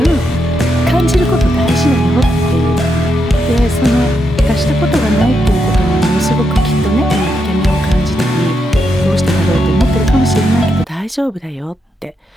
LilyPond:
<<
  \new Staff \with { instrumentName = "Analog synth pad" } { \time 4/4 \key e \mixolydian \tempo 4 = 111 <gis' e'' d'''>1~ | <gis' e'' d'''>1 | <fis' d'' cis'''>1~ | <fis' d'' cis'''>1 |
<fis' e'' a''>1 | }
  \new Staff \with { instrumentName = "Clean electric guitar" } { \time 4/4 \key e \mixolydian d''4. e''8 e''4 gis''4 | gis''4 e''4 d''4. r8 | d''4. fis''8 fis''4 a''4 | fis''4 a''4 a''4. r8 |
cis''4. cis''8 e''8 fis''4 e''8 | }
  \new Staff \with { instrumentName = "Overdriven electric guitar" } { \time 4/4 \key e \mixolydian <e b d' gis'>1~ | <e b d' gis'>1 | <d fis a d' fis'>1~ | <d fis a d' fis'>1 |
<fis a cis' fis'>1 | }
  \new Staff \with { instrumentName = "Distorted electric guitar" } { \clef bass \time 4/4 \key e \mixolydian <e, b, e>8 <b, e>8 <e, b, e>8 <b, e>8 <e, b, e>8 <b, e>8 <e, b, e>8 <b, e>8 | <e, b, e>8 <b, e>8 <e, b, e>8 <b, e>8 <e, b, e>8 <b, e>8 <e, b, e>8 <b, e>8 | <d a d'>8 <a d'>8 <d a d'>8 <a d'>8 <d a d'>8 <a d'>8 <d a d'>8 <a d'>8 | <d a d'>8 <a d'>8 <d a d'>8 <a d'>8 <d a d'>8 <a d'>8 <d a d'>8 <a d'>8 |
<fis, cis fis>8 <cis fis>8 <fis, cis fis>8 <cis fis>8 <fis, cis fis>8 <cis fis>8 <fis, cis fis>8 <cis fis>8 | }
  \new Staff \with { instrumentName = "Picked electric bass" } { \clef bass \time 4/4 \key e \mixolydian e,,8 e,,8 e,,8 b,,8 b,,8 e,,8 e,,8 e,,8 | e,,8 e,,8 e,,4 e,,4 cis,4 | d,8 d,8 d,8 a,,8 a,,8 d,8 d,8 d,8 | d,8 d,8 d,4 d,4 b,4 |
fis,,8 fis,,8 fis,,8 cis,8 cis,8 fis,,8 fis,,8 fis,,8 | }
  \new DrumStaff \with { instrumentName = "Drums" } \drummode { \time 4/4 <hho bd>4 <hho sn>4 <hho bd>8 bd8 <hho sn>4 | <hho bd>4 <hho sn>4 <hho bd>8 bd8 <hho sn>4 | <hho bd>4 <hho sn>4 <hho bd>8 bd8 <hho sn>4 | <hho bd>4 <hho sn>4 <hho bd>8 bd8 <hho sn>4 |
<hho bd>4 <hho sn>4 <hho bd>8 bd8 <hho sn>4 | }
>>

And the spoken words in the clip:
うん。感じること大事だよっていう、でその足したことがないっていうことにものすごくきっとね今引け目を感じたりどうしてだろうと思ってるかもしれないけど大丈夫だよって。